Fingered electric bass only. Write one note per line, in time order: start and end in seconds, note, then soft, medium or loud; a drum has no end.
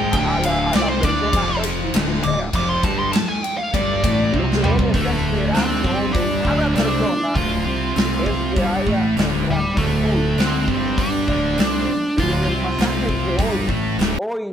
0.00 0.11 G#1 loud
0.13 0.69 D1 loud
0.74 1.02 C2 loud
1.03 1.31 D2 medium
1.33 1.89 F1 medium
1.94 2.22 D1 medium
2.24 2.52 D1 medium
2.53 2.81 F1 loud
2.83 3.11 G1 medium
3.74 4.02 G1 loud
4.03 4.32 A1 medium
4.34 4.90 C2 loud
4.94 5.50 D1 medium
5.54 5.82 D2 medium
5.84 6.41 G1 medium
6.45 6.73 D1 medium
6.74 7.03 C2 medium
7.05 muted fingered electric bass stroke soft
7.36 7.64 D1 medium
7.66 7.94 C2 medium
7.96 8.52 C2 medium
8.57 8.84 G1 medium
8.87 9.15 A1 medium
9.17 9.45 D1 medium
9.48 9.75 D1 medium
9.77 10.33 D1 medium
10.38 10.66 D2 medium
10.68 11.24 G1 medium
11.28 11.56 D1 medium
11.59 11.86 C2 medium
11.89 muted fingered electric bass stroke soft
12.19 12.46 D1 loud
12.48 12.76 C2 medium
12.78 13.35 C2 medium
13.39 13.67 G1 medium
13.69 13.97 A1 medium
13.98 14.19 D1 medium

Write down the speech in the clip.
a, la, a la persona X que sea? Lo que Él está esperando de cada persona es que haya gratitud y en el pasaje que hoy, hoy